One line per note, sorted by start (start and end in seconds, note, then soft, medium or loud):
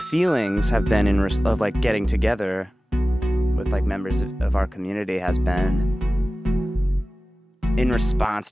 0.28 0.69 F#6 medium
0.57 0.81 F#1 medium
0.57 0.84 E3 medium
0.57 0.84 A3 medium
0.57 0.84 F#4 medium
0.86 1.22 B1 loud
0.86 1.27 D3 medium
0.86 1.27 B3 medium
0.86 1.27 F#4 loud
1.30 1.54 B1 loud
1.30 1.46 D3 medium
1.30 1.46 B3 medium
1.30 1.47 F#4 medium
1.74 1.86 A1 medium
1.74 1.91 D3 medium
1.74 1.91 B3 medium
1.74 1.91 F#4 medium
2.04 2.28 B1 loud
2.92 3.16 B1 medium
2.92 3.19 D3 medium
2.92 3.19 B3 medium
2.92 3.20 F#4 medium
3.22 3.57 B1 loud
3.22 3.62 D3 medium
3.22 3.62 B3 medium
3.22 3.63 F#4 loud
3.66 3.89 B1 medium
3.66 3.82 D3 medium
3.66 3.82 B3 medium
3.66 3.82 F#4 medium
4.10 4.22 A1 loud
4.10 4.26 D3 medium
4.10 4.26 B3 medium
4.10 4.26 F#4 medium
4.39 4.63 B1 loud
5.28 5.51 B1 loud
5.28 5.55 D3 medium
5.28 5.55 B3 medium
5.28 5.55 F#4 medium
5.57 5.92 F#1 loud
5.57 5.98 E3 loud
5.57 5.98 A3 medium
5.57 5.98 F#4 loud
6.01 6.25 F#1 medium
6.01 6.17 E3 medium
6.01 6.17 A3 medium
6.01 6.17 F#4 medium
6.45 6.57 E1 medium
6.45 6.61 E3 medium
6.45 6.61 A3 medium
6.45 6.62 F#4 medium
6.75 6.98 F#1 loud
7.63 7.87 F#1 medium
7.63 7.90 E3 medium
7.63 7.90 A3 medium
7.63 7.90 F#4 medium
7.92 8.25 F#1 loud
7.92 8.25 E3 loud
7.92 8.25 A3 medium
7.92 8.25 F#4 loud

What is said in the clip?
feelings have been in of like getting together with like members of our community has been in response